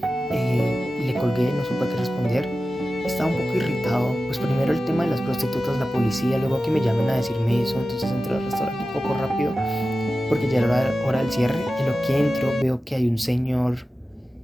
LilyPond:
<<
  \new Staff \with { instrumentName = "Violin" } { \time 3/4 \key d \major \tempo 4 = 57 a'4 b'4 a'4~ | a'4 g'4 b'8 g'8 | bes'4 bes'8 g'4. | a'4 cis''8 b'8 cis''4 | }
  \new Staff \with { instrumentName = "Nylon-string guitar" } { \time 3/4 \key d \major << { fis''16 e''16 cis''16 d''16 e''4 d''8. cis''16~ | cis''8 b'4 r4. | r8 cis''4 d''8 g''8 a''16 g''16 | fis''4. e''8 a''4 | } \\ { d16 fis16 <fis d'>16 d'16 fis16 d'16 <fis d'>16 fis8 d'16 <fis d'>16 fis16 | b,16 g16 <g d'>16 b16 g16 b16 <g d'>16 g8 b16 <g d'>16 g16 | bes,16 g16 <g d'>16 bes16 g16 bes16 <g d'>16 g8 bes16 <g d'>16 g16 | a,16 a16 <a cis'>16 e16 a16 e16 <a cis'>16 a8 e16 <a cis'>16 a16 | } >> }
>>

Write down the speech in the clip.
eh, le colgué, no supe qué responder. Estaba un poco irritado, pues primero el tema de las prostitutas, la policía, luego que me llamen a decirme eso, entonces entré al restaurante un poco rápido porque ya era hora, del cierre y lo que entro veo que hay un señor,